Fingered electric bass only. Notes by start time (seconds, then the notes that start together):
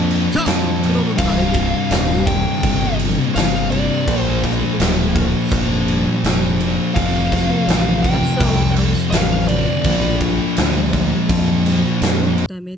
Already playing: F2
0.46 F2
1.19 C1
1.91 D#1
2.63 G1
3.36 G1
4.08 A#1
4.80 D1
5.52 F1
6.23 F1
6.97 F1
7.67 A1
8.40 C2
9.12 A1
9.85 A#1
10.58 D2
11.29 F2
12.01 F2